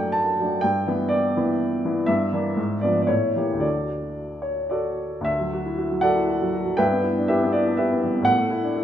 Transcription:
upright piano
Already playing: F#2 F#3 A3 D4 D5 F#5 G5
0.12 A5
0.40 F#3 A3 D4
0.61 G2 G5
0.87 E3 B3 E4
1.09 D5
1.37 E3 B3 E4
1.85 E3 B3 E4
2.06 G2 E5
2.33 E3 A#3 D4
2.56 G#2
2.81 F3 B3 D4 D5
3.02 D5
3.07 A2 C#5
3.36 E3 A#3 G4
3.53 D2
3.58 D3 A3 F#4 D5
4.42 C#5
4.70 F#4 A4 D5
5.21 D2 E5
5.39 F#3
5.53 F#4
5.66 E4
5.78 F#4
5.91 F#3
6.01 F#4 A4 D5 F#5
6.16 E4
6.28 F#4
6.42 F#3
6.53 F#4
6.66 F#3
6.77 G2 B4 E5 G5
6.92 B3
7.04 E4
7.18 D4
7.28 E4 G4 B4 E5
7.43 B3
7.52 E4 D5
7.67 D4
7.77 E4 G4 B4 E5
7.93 B3
8.04 G3
8.15 B3
8.22 A2 F#5
8.38 A3
8.50 E4
8.63 D4
8.76 E4

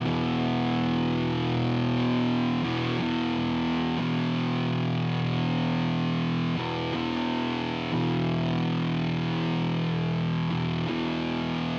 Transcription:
distorted electric guitar
0.06 E2 B2 E3
2.63 E2 B2 E3
3.01 E2 B2 E3
3.99 E2 B2 E3
6.57 E2 B2 E3
6.93 E2 B2 E3
7.92 E2 B2 E3
10.51 E2 B2 E3
10.88 E2 B2 E3

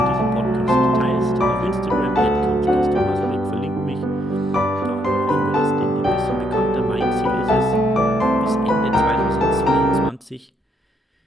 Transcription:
grand piano
Already playing: C2 D5 A5 D6
0.20 A3
0.44 F#3
0.68 C3 C5 A5 C6
0.93 A3
1.17 F#3
1.41 B1 D5 B5 D6
1.66 G3
1.90 B3 D4 B4 B5
2.16 D2 A4 F#5 A5
2.42 F#3
2.67 C4 D4 F#4 F#5
2.95 G2 G4 D5 G5
3.23 B3
3.49 G3
3.76 D3
4.03 B3
4.30 G3
4.54 G2 D5 B5 D6
4.82 B3
5.05 G3 C5 C6
5.29 D3 B4 B5
5.54 B3 A4 A5
5.80 G3
6.04 B1 G4 D5 G5
6.29 B3
6.52 G3 A4 A5
6.78 B2
7.01 B3 G4 G5
7.25 G3 B4 B5
7.48 C2 A4 E5 A5
7.73 A3
7.96 E3 D5 D6
8.20 C3 C5 A5 C6
8.46 A3
8.68 E3 B4 B5
8.93 C#2 A#4 G5 A#5
9.17 G3
9.41 E3 A4 A5
9.66 C#3 A#4 G5 A#5
9.91 G3

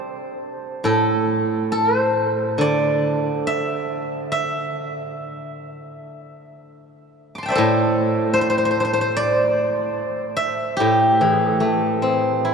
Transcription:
guzheng
Already playing: G4 C5 D5
0.84 A2 A4
1.72 A4
1.98 C5
2.58 D3 D5
3.47 E5
4.32 E5
7.35 C6 D6
7.43 G5 A5
7.48 C5 D5 E5
7.55 A2 A4
8.34 C5
8.41 C5
8.50 C5
8.58 C5
8.65 C5
8.71 C5
8.80 C5
8.85 C5
8.93 C5
9.01 C5
9.17 D5
10.37 E5
10.77 A2 G4
11.21 E3 G#4
11.51 A4
11.60 A3
12.02 C4
12.45 E4

